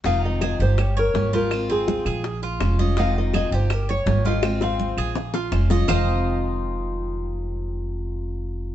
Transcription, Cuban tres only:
X:1
M:4/4
L:1/8
Q:1/4=164
K:Fm
V:1 name="Cuban tres"
E2 A G2 d2 F- | F C2 A2 F2 e | E2 A G2 d2 F- | F C2 A2 F2 e |
[Fce]8- | [Fce]8 |]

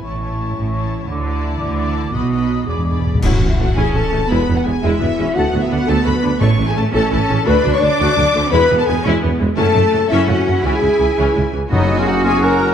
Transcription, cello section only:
X:1
M:6/8
L:1/16
Q:3/8=113
K:E
V:1 name="Cello section"
A,,6 A,,6 | =D,6 D,6 | B,,6 E,,6 | [K:A] z6 C6 |
B,6 G,2 B,2 C2 | B,12 | A,6 C6 | D12 |
B,6 C2 B,2 G,2 | A,6 C6 | E8- E z3 | [K:F#] F12 |]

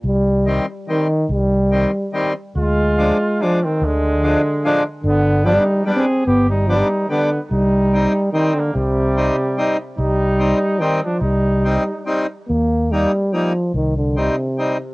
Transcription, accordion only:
X:1
M:3/4
L:1/8
Q:1/4=145
K:Cm
V:1 name="Accordion"
z2 [E,G,C] z [E,G,C] z | z2 [E,G,C] z [E,G,C] z | z2 [F,A,D] z [F,A,D] z | z2 [F,A,D] z [F,A,D] z |
z2 [G,=B,D] z [G,B,D] z | z2 [G,=B,D] z [G,B,D] z | z2 [G,CE] z [G,CE] z | z2 [G,CE] z [G,CE] z |
z2 [G,CE] z [G,CE] z | z2 [G,CE] z [G,CE] z | [K:Eb] z2 [G,B,E] z [G,B,E] z | z2 [G,CE] z [G,CE] z |]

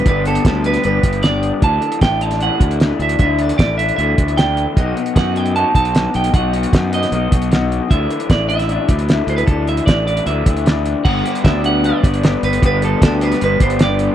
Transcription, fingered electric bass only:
X:1
M:4/4
L:1/8
Q:1/4=153
K:G
V:1 name="Fingered electric bass" clef=bass
G,,,2 D,,2 G,,, G,,,3 | D,, z A,,,3 D,,2 D,, | D,,2 A,,,2 D,, D,,3 | B,,, z F,,3 B,,,2 B,,, |
B,,,2 F,,2 B,,, B,,,3 | D,, z A,,,3 D,,2 D,, | D,,2 A,,,2 D,, D,,3 | G,,, z D,,3 G,,,2 G,,, |
G,,,2 D,,2 G,,, G,,,3 |]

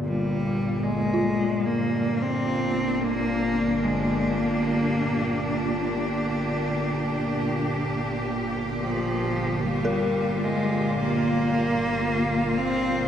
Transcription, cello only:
X:1
M:4/4
L:1/16
Q:1/4=55
K:Gphr
V:1 name="Cello"
G,3 A,3 B,2 C3 B,3 A,2 | B,6 z8 z2 | F,3 G,3 A,2 B,6 C2 |]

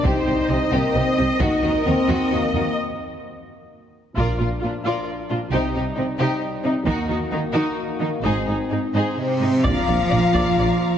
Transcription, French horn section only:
X:1
M:3/4
L:1/8
Q:1/4=132
K:Bbmix
V:1 name="French horn section"
E3 B, C2 | E2 C2 B,2 | z6 | [F,D]6 |
[G,E]6 | [B,_G]6 | [CE]4 C2 | F6 |]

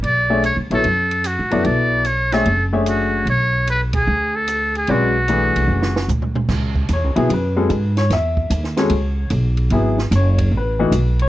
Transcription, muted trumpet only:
X:1
M:4/4
L:1/8
Q:"Swing" 1/4=149
K:C#phr
V:1 name="Muted trumpet"
d2 c A3 F2 | d2 c A2 z F2 | c2 B G2 A2 G | F6 z2 |
z8 | z8 | z8 |]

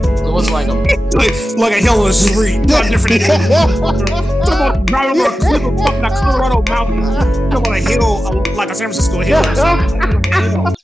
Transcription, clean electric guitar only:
X:1
M:4/4
L:1/16
Q:"Swing 16ths" 1/4=134
K:F#m
V:1 name="Clean electric guitar"
[A,EG]6 [A,EG]8- [A,EG]2 | [A,EG]6 [A,EG]8- [A,EG]2 | [A,EG]6 z8 z2 | [A,EG]6 z6 z [A,EG]3 |
[CEA]6 [CEA]8- [CEA]2 | [CEA]6 [CEA]8- [CEA]2 |]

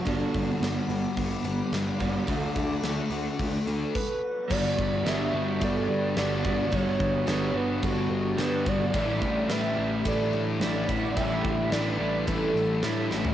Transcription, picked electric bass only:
X:1
M:4/4
L:1/8
Q:1/4=108
K:Glyd
V:1 name="Picked electric bass" clef=bass
G,,, G,,, G,,, G,,, G,,, G,,, G,,, G,,, | D,, D,, D,, D,, D,, D,, z2 | G,,, G,,, G,,, G,,, G,,, G,, G,,, G,,, | G,,, G,,, G,,, G,,, G,,, G,,, G,, G,,, |
A,,, A,,, A,,, A,,, A,,, A,, A,,, A,,, | A,,, A,,, A,,, A,,, A,,, A,,, A,, A,,, |]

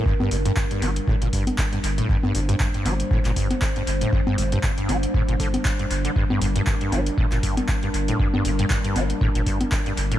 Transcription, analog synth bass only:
X:1
M:4/4
L:1/16
Q:"Swing 16ths" 1/4=118
K:Gm
V:1 name="Analog synth bass" clef=bass
z2 G,,, z3 G,,, z2 G,,, G,,, z3 G,,, z | z2 G,,, z3 G,,, z2 G,,, G,,, z3 G,,, z | z2 G,,, z3 G,,, z2 G,,, G,,, z3 G,,, z | z2 G,,, z3 G,,, z2 G,,, G,,, z3 G,,, z |
z2 G,,, z3 G,,, z2 G,,, G,,, z3 G,,, z |]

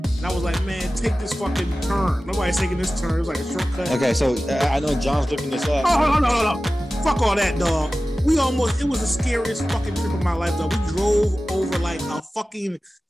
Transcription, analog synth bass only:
X:1
M:4/4
L:1/16
Q:"Swing 16ths" 1/4=118
K:Bbm
V:1 name="Analog synth bass" clef=bass
B,,,4- B,,, z F,,,2 z3 D,,3 B,,,2- | B,,,6 F,,,2 z8 | z6 F,,,2 z6 A,,,2- | A,,,2 z4 F,,,2 z2 A,,,4 F,,,2 |
E,,4- E,, z B,,,2 z3 G,,3 E,,2- | E,,6 B,,,2 z8 |]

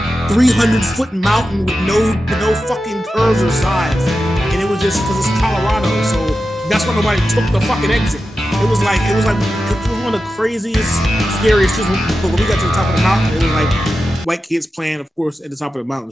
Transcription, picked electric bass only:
X:1
M:4/4
L:1/8
Q:"Swing" 1/4=135
K:Em
V:1 name="Picked electric bass" clef=bass
E,,, E,,, A,,, E,,, z A,,, E,,, D,, | E,,, E,,, D,, z3 A,,, C,, | C,, C,, E,, C,, z E,, C,, A,, | C,, C,, A,, z3 E,, C,, |
A,,, A,,, D,, A,,, z D,, A,,, G,, | A,,, A,,, G,, z4 z | E,,, A,,, G,,, B,,, G,,, E,,, E,,, G,,, | E,,,2 A,,, E,,, E,,, G,,, E,,, z |]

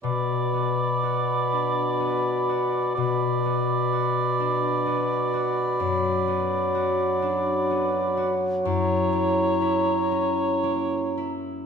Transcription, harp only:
X:1
M:3/4
L:1/8
Q:1/4=62
K:Bm
V:1 name="Harp"
B,, B, F D B, F | B,, B, F D B, F | F,, B, F D B, F | F,, ^A, E C A, E |]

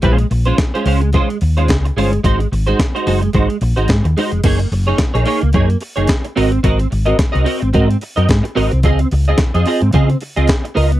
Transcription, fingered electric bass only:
X:1
M:4/4
L:1/16
Q:"Swing 16ths" 1/4=109
K:Abmix
V:1 name="Fingered electric bass" clef=bass
B,,,2 B,,,2 z2 D,,3 z E,,2 D,,2 =G,,,2 | A,,,2 A,,,2 z2 G,,,2 A,,, z B,,, A,,, A,, E,, z F,,, | G,,,2 G,,,2 z B,,, z D,, G,,2 z G,,, z2 A,,,2 | A,,,2 A,,,2 z C,, z A,,, A,,2 z G,, A,, z A,,, C,, |
D,,2 D,,2 z F,, z A,, D,2 z D,, z2 D,,2 |]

